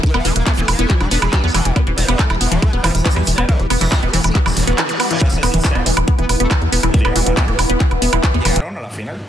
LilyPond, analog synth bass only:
\new Staff \with { instrumentName = "Analog synth bass" } { \clef bass \time 4/4 \key c \major \tempo 4 = 139 r16 e,,16 e,,16 e,,16 r16 e,,16 e,,16 e,,16 r16 e,,16 e,,16 e,,16 r16 e,16 e,,16 e,,16 | r16 e,,16 e,,16 e,,16 r16 e,,16 e,,16 e,,16 r16 e,,16 e,,16 e,,16 r16 e,16 e,,16 e,,16 | r16 e,,16 e,,16 e,,16 r16 e,,16 e,,16 e,,16 r16 e,,16 e,,16 e,,16 r4 | r16 e,,16 e,,16 e,,16 r16 e,,16 e,,16 e,,16 r16 e,,16 e,,16 e,,16 r16 e,16 e,,16 e,,16 |
r16 e,,16 e,,16 e,,16 r16 e,,16 e,,16 e,,16 r16 e,,16 e,,16 e,,16 r16 e,16 e,,16 e,,16 | }